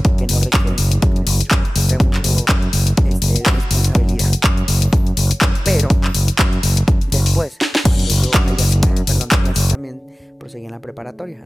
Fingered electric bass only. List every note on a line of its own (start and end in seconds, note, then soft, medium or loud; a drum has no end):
0.05 0.22 F#2 loud
0.29 0.43 F#1 medium
0.43 muted fingered electric bass stroke soft
0.54 0.71 F#2 medium
0.78 0.95 F#1 medium
1.02 1.20 F#2 medium
1.27 1.40 F#1 loud
1.41 muted fingered electric bass stroke soft
1.51 1.60 F#2 medium
1.76 1.93 F#1 medium
2.00 2.17 F#2 loud
2.24 2.38 F#1 medium
2.38 muted fingered electric bass stroke soft
2.49 2.66 F#2 medium
2.73 2.91 F#1 medium
2.98 3.15 F#2 medium
3.22 3.35 F#1 loud
3.36 muted fingered electric bass stroke soft
3.46 3.56 F#2 medium
3.71 3.88 F#1 medium
3.95 4.13 F#2 loud
4.19 4.33 F#1 medium
4.33 muted fingered electric bass stroke soft
4.44 4.61 F#2 medium
4.68 4.86 F#1 medium
4.93 5.10 F#2 medium
5.17 5.30 F#1 loud
5.31 muted fingered electric bass stroke soft
5.41 5.51 F#2 medium
5.66 5.83 F#1 medium
5.90 6.08 F#2 loud
6.15 6.28 F#1 medium
6.28 muted fingered electric bass stroke soft
6.39 6.56 F#2 medium
6.63 6.81 F#1 medium
6.88 6.97 F#2 medium
7.12 7.36 F#1 medium
7.85 8.03 F#2 loud
8.10 8.23 F#1 medium
8.23 muted fingered electric bass stroke soft
8.34 8.52 F#2 medium
8.58 8.84 F#1 medium
8.83 9.00 F#2 medium
9.07 9.17 F#1 medium
9.21 muted fingered electric bass stroke soft
9.32 9.49 F#2 medium
9.56 9.73 F#1 loud